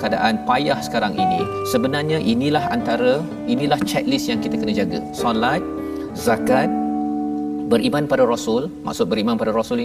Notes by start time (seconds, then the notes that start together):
Already playing: D3
0.06 D2 F#4
0.51 D4
0.72 D2
1.18 F#4
1.39 G2 G4
2.10 F#2
2.57 E2 F4
2.80 D2 D4
3.31 D4
3.56 D2
4.34 D2 A3
4.90 F#4
5.17 D#2 D#3 G3 C#4 G4
5.77 C#4
6.08 D2
6.18 D3
6.28 A3
6.39 D4
6.48 F#4